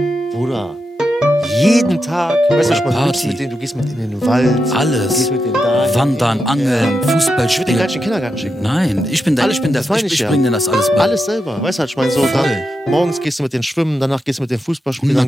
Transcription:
Already playing: D3 F4
0.55 G2
1.00 A#4
1.21 D3 D5
1.43 D5
1.63 B3
1.85 G2
2.30 D5
2.49 D3 F4 A#4
2.72 F5
3.14 G2
3.79 D3
4.21 B3
4.43 D3 A3 C4 F#4
5.10 A3 F#4
5.54 D5
5.74 A2
6.40 A3
6.81 C4 B4
7.03 D3
7.08 E4
7.27 F#4
7.67 A3 C4
8.33 A2
8.97 A3
9.40 C4
9.63 D3
10.28 A3 F#4
10.73 D5
10.92 A2
11.57 A3
11.99 C4 B4
12.22 G2 E4
12.44 G4
12.86 D3 F4

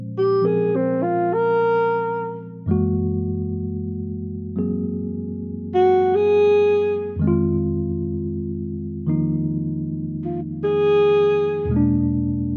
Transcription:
Already playing: A#2 F3 G#3 C#4 C5
0.18 G4
0.42 F3 C4 G#4 A#4
0.76 C4
1.03 F4
1.33 A#4
2.66 F#2 E3 G#3 A#3
2.71 F#4
4.56 F#3 A#3 C4 G#4
5.74 F#4
6.15 G#4
7.16 F2 D#3
7.22 G#3 C4
7.27 F4
9.07 D#3 F3 A#3 D#4
10.25 F4
10.64 G#4
11.65 E2 B2
11.71 G#3 A#3
11.76 D4

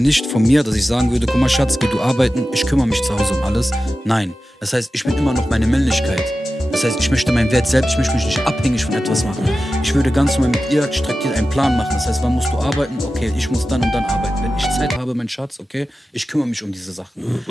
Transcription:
0.05 G1, shaker
0.16 B3 D4 F#4 G4 A4, shaker
0.31 B3 D4 F#4 G4 A4
0.45 kick, shaker
0.60 shaker
0.72 C2, kick, shaker
0.99 C2, low woodblock, shaker
1.14 C2, shaker
1.27 C5, shaker
1.54 low woodblock, shaker
1.67 C4 D4 E4 G4 B4, shaker
1.81 B4, finger snap, kick, shaker
2.09 shaker
2.23 C2, shaker
2.34 C4 D4 E4 G4 B4, shaker
2.49 C4 D4 E4 G4 B4
2.63 C2, shaker
2.78 shaker
2.90 C2 B4, kick, shaker
3.17 C2 C5, low woodblock, shaker
3.32 C2, shaker
3.45 shaker
3.72 low woodblock, shaker
3.86 C4 D4 E4 G4 B4, shaker
5.05 D2 D3 A3 C#4 D4 E4 F#4, kick, shaker
5.10 F#4 A4
5.36 D2, low woodblock, shaker
5.50 D2, shaker
5.63 shaker
5.90 C#5, low woodblock, shaker
6.04 C#4 D4 E4 F#4 A4, shaker
6.18 C#5, finger snap, kick, shaker
6.45 shaker
6.60 D2, shaker
6.70 C#4 D4 E4 F#4 A4 D5, shaker
6.85 C#4 D4 E4 F#4 A4
6.99 D2, shaker
7.15 shaker
7.27 D2 D5, kick, shaker
7.54 D2, low woodblock, shaker
7.69 D2, shaker
7.82 E5, shaker
8.09 low woodblock, shaker
8.22 C#4 D4 E4 F#4 A4, shaker
8.36 D5, finger snap, kick, shaker
8.63 kick, shaker
8.78 D2, shaker
8.89 C#4 D4 E4 F#4 A4, shaker
9.04 C#4 D4 E4 F#4 A4
9.18 kick, shaker
9.33 shaker
9.45 D2 A4, kick, shaker
9.72 D2, low woodblock, shaker
9.87 D2, shaker
10.00 shaker
10.27 C#5, low woodblock, shaker
10.40 C#4 D4 E4 F#4 A4, shaker
10.54 C#5, finger snap, kick, shaker
10.81 shaker
10.96 D2, shaker
11.07 C#4 D4 E4 F#4 A4 D5, shaker
11.22 C#4 D4 E4 F#4 A4
11.36 D2, shaker
11.51 shaker
11.63 D2 F#5, kick, shaker
11.90 D2, low woodblock, shaker
12.05 D2, shaker
12.18 shaker
12.45 low woodblock, shaker
12.58 C#4 D4 E4 F#4 A4, shaker
12.72 finger snap, kick, shaker
12.98 C#4 D4 E4 F#4 B4, kick, shaker
13.14 D2, shaker
13.26 D2, shaker
13.52 D2 C#4 D4 E4 F#4 B4, kick, shaker
13.69 D2, shaker
13.81 G1 D3 F#3 G3 B3 G5, kick, shaker
14.08 G1, low woodblock, shaker
14.23 G1, shaker
14.36 shaker
14.63 F#5, low woodblock, shaker
14.76 B3 D4 F#4 G4 A4, shaker
14.90 D5, finger snap, kick, shaker

